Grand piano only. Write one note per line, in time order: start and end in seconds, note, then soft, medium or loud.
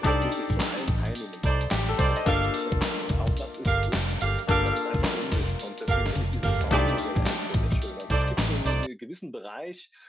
0.03 1.94 D4 medium
0.03 1.95 D#4 medium
0.03 1.68 G4 medium
0.03 1.68 A4 medium
1.71 1.88 G4 medium
1.89 1.98 A4 medium
1.98 2.15 C5 medium
2.17 2.43 D#5 medium
2.25 4.44 A#3 medium
2.25 4.45 D4 medium
2.25 4.45 F4 medium
2.25 4.45 A4 medium
4.47 6.66 A#3 medium
4.47 6.67 D4 medium
4.47 6.67 F4 medium
4.47 6.68 A4 medium
6.71 8.87 A3 medium
6.71 8.87 D4 medium
6.71 8.87 D#4 medium
6.71 8.87 G4 medium